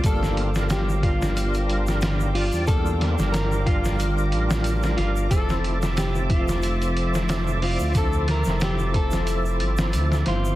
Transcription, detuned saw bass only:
X:1
M:4/4
L:1/16
Q:"Swing 16ths" 1/4=91
K:Gdor
V:1 name="Detuned saw bass" clef=bass
G,,,12- G,,,3 E,,- | E,,3 G,,,6- G,,, A,,,4 G,,,2 | F,,,12- F,,,3 D,,- | D,,3 F,,,6- F,,, G,,,2 D,,2 G,,,2 |]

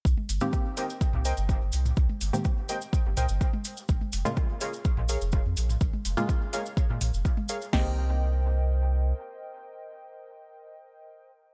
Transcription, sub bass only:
X:1
M:4/4
L:1/16
Q:1/4=125
K:Cphr
V:1 name="Sub bass" clef=bass
C,, z G,,, z6 C,,2 G,,,2 G,,, C,,2 | C,, z G,,, z6 G,,, C,, G,,, z4 | B,,, z F,,, z6 B,,,2 F,,,2 F,, B,,,2 | B,,, z F,,, z6 B,, B,,, F,,, z4 |
C,,12 z4 | z16 |]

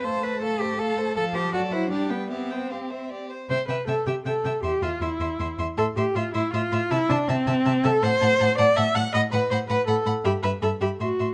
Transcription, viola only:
X:1
M:3/4
L:1/8
Q:1/4=159
K:C
V:1 name="Viola"
A,6 | F,2 ^F,2 G,2 | C4- C z | c B A G A2 |
G F E3 z | A G F E F2 | E D C3 A | [K:Em] c3 d e f |
^d B c B A z | G B A G F2 |]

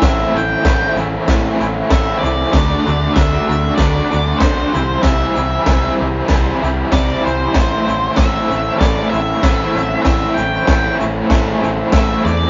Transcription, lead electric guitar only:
X:1
M:4/4
L:1/8
Q:1/4=96
K:Ador
V:1 name="Lead electric guitar"
e g2 z3 e d- | d2 e2 d2 c2 | e3 z3 d c- | c2 e2 d e3 |
e g2 z3 e d |]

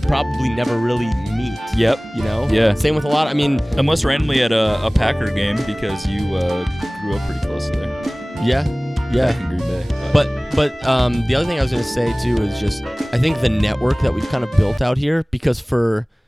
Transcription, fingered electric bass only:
X:1
M:4/4
L:1/16
Q:"Swing 16ths" 1/4=97
K:C
V:1 name="Fingered electric bass" clef=bass
D,,4 z3 C,, A,,,2 z A,,, z2 F,,,2 | G,,,4 z3 _B,,, ^F,,,2 z ^A,,, z2 F,,,2 | F,,,4 z3 E,,, F,,,2 z F,,, z2 C,,2 | D,,4 z3 F,, _D,2 _D,,3 _E,, _B,,,2 |
C,,4 z3 B,,, A,,,2 z A,,, z2 B,,,2 | C,,4 z3 E,, C,,2 z E,, z2 G,,,2 |]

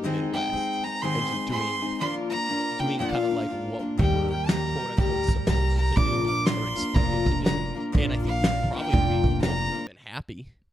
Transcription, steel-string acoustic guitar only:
X:1
M:4/4
L:1/8
Q:"Swing" 1/4=122
K:Bbmix
V:1 name="Steel-string acoustic guitar"
[A,,E,A,CEA] [A,CEA] [A,CEA] [A,CEA] [A,,E,A,CEA] [A,CEA] [A,CEA] [A,CEA] | [B,,F,B,DFB] [B,DFB] [B,DFB] [B,DFB] [B,,F,B,DFB] [B,DFB] [B,DFB] [B,DFB] | [E,G,B,GB] [G,GB] [G,B,GB] [G,GB] [E,G,B,GB] [G,GB] [G,B,GB] [G,GB] | [B,,F,B,DFB] [B,DFB] [B,DFB] [B,DFB] [B,,F,B,DFB] [B,DFB] [B,DFB] [B,DFB] |
[B,,F,B,DFB] [B,DFB] [B,DFB] [B,DFB] [B,,F,B,DFB] [B,DFB] [B,DFB] [B,DFB] |]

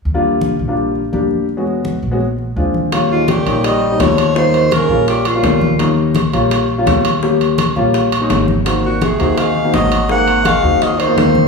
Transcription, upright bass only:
X:1
M:4/4
L:1/8
Q:1/4=167
K:Eb
V:1 name="Upright bass" clef=bass
E,,3 B,,,3 _F,,2- | _F,,3 B,,,3 E,,2- | [K:Ebmix] E,,3 B,,,3 E,,2- | E,,3 B,,,3 E,,2- |
E,,3 B,,,3 E,,2- | E,,3 B,,,3 A,,,2- | A,,,3 E,,3 A,,,2- | A,,,3 E,,3 E,,2 |]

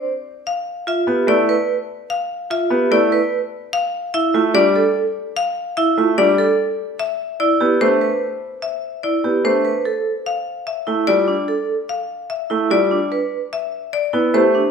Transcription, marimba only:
X:1
M:4/4
L:1/8
Q:1/4=147
K:Gmix
V:1 name="Marimba"
z2 f z e z d z | z2 f z e z d z | z2 f z e z d z | z2 f z e z d z |
z2 e z d z c z | z2 e z d z c z | z2 f z e z d z | z2 f z e z d z |
z2 e z d z c z |]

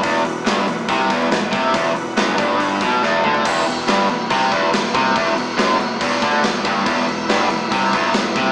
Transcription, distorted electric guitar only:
X:1
M:4/4
L:1/8
Q:1/4=141
K:Em
V:1 name="Distorted electric guitar" clef=bass
E,, E,, G,, E,, C, E,, E,, C, | E,, E,, F,, G,,2 B,, E,, D, | E,, E,, G,, E,, C, E,, E,, C, | E,, E,, F,, E,, E,, D, E,, G,, |
E,, E,, G,, E,, C, E,, E,, C, |]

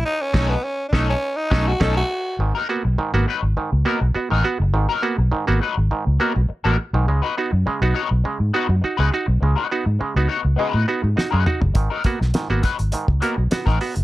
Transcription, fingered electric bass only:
X:1
M:4/4
L:1/16
Q:1/4=102
K:G#dor
V:1 name="Fingered electric bass" clef=bass
z2 B,,,2 z2 B,,,2 z2 B,,,2 B,,,2 z2 | G,,, z2 B,,, z G,,, z G,,, z C,, z B,,, z =A,,, z F,,, | G,,, z2 B,,, z G,,, z G,,, z C,, z B,,, z =A,,, z B,,, | C,, z2 F,, z B,,, z B,,, z G,, z F,, z C,, z B,,, |
C,, z2 G,, z C,, z C,, z =A,, z G,, z F,, z F,,, | G,,, z2 B,,, z G,,, z G,,, z C,, z B,,, z =A,,, z F,,, |]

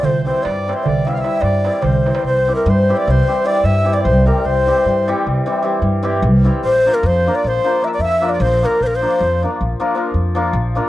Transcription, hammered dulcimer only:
X:1
M:11/8
L:1/8
Q:1/4=152
K:Cmix
V:1 name="Hammered dulcimer"
z [E,G,CE] z [E,G,CE] z [E,G,CE] [E,G,CE] z [E,G,CE] z [E,G,CE] | z [E,G,CEG] z [E,G,CEG] z [E,G,CEG] [E,G,CEG] z [E,G,CEG] z [E,G,CEG] | z [E,G,CEG] z [E,G,CEG] z [E,G,CEG] [E,G,CEG] z [E,G,CEG] z [E,G,CEG] | z [F,B,DFB] z [F,B,DFB] z [F,B,DFB] [F,B,DFB] z [F,B,DFB] z [F,B,DFB] |
z [F,B,DFB] z [F,B,DFB] z [F,B,DFB] [F,B,DFB] z [F,B,DFB] z [F,B,DFB] |]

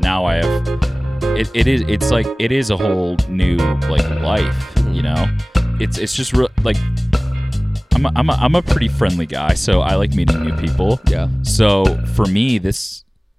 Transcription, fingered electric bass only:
X:1
M:4/4
L:1/16
Q:"Swing 16ths" 1/4=76
K:Cphr
V:1 name="Fingered electric bass" clef=bass
z A,,, B,,,2 C,,2 A,,, z E,,2 C,, z4 z | z C,, D,,2 E,,2 C,, z C,,2 A,,, z B,,,2 z2 | z A,,, B,,,2 C,,2 A,,, z E,,2 C,, z D,,2 z2 | z C,, D,,2 E,,2 C,, z C,,2 A,,, z B,,,2 z2 |]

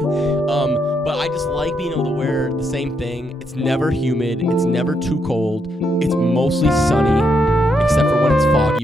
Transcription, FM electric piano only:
X:1
M:4/4
L:1/8
Q:"Swing 16ths" 1/4=109
K:Ddor
V:1 name="FM electric piano"
[D,B,FG]6- [D,B,FG] [D,B,FG] | [C,CEA]4- [C,CEA] [C,CEG]3 | [F,CEA]4- [F,CEA] [F,CEA] [F,CEc]2 | [D,DFc]4- [D,DFc] [D,DFB]3 |]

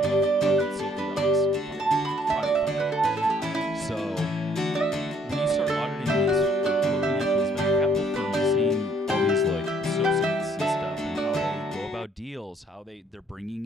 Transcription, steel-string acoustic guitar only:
X:1
M:4/4
L:1/8
Q:1/4=159
K:G
V:1 name="Steel-string acoustic guitar"
[G,,D,G,B,DG] [G,B,DG] [G,,D,G,B,DG] [G,B,DG] [G,B,DG] [G,B,DG] [G,,D,G,B,DG]2 | [D,A,DF] [A,DF] [D,A,DF] [A,DF] [D,A,DF] [A,DF] [D,A,DF]2 | [A,,E,A,^CE] [A,CE] [A,,E,A,CE] [A,CE] [E,A,CE] [A,CE] [A,,E,A,CE]2 | [D,A,DF] [A,DF] [D,A,DF] [A,DF] [D,A,DF] [A,DF] [D,A,DF]2 |
[G,,D,G,B,DG]2 [G,B,DG] [G,B,DG] [G,,D,G,B,DG]2 [G,B,DG] [G,B,DG] | [G,,D,G,B,DG]2 [G,B,DG] [G,B,DG] [G,,D,G,B,DG]2 [G,B,DG]2 | [C,E,G,EG]2 [E,G,EG] [G,EG] [C,E,G,EG]2 [E,G,EG] [G,EG] | [D,F,A,DF]2 [F,A,DF] [A,DF] [D,F,A,DF]2 [F,A,DF]2 |]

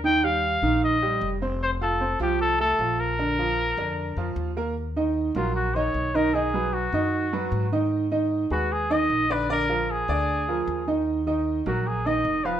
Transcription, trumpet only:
X:1
M:4/4
L:1/8
Q:1/4=152
K:Ebm
V:1 name="Trumpet"
=g f3 e3 z | =c =A2 =G A A2 B- | B6 z2 | z3 F G d2 B |
A2 ^F4- F z | z3 G A e2 c | B2 A4- A z | z3 G A e2 c |]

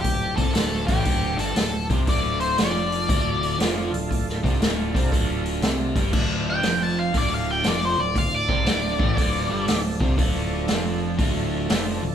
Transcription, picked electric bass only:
X:1
M:4/4
L:1/8
Q:"Swing" 1/4=118
K:Dm
V:1 name="Picked electric bass" clef=bass
D,,, C,, D,,, A,,, D,,, G,,, D,,, C,, | D,,,2 F,,,2 D,,,2 F,,, D,,, | D,,, C,, D,,, C,, D,,,2 C,, G,,, | D,,,2 F,,,2 D,,,2 F,,, D,,, |
D,,, C,, D,,, A,,, D,,, G,,, D,,, C,, | D,,,2 F,,,2 D,,,2 F,,, D,,, |]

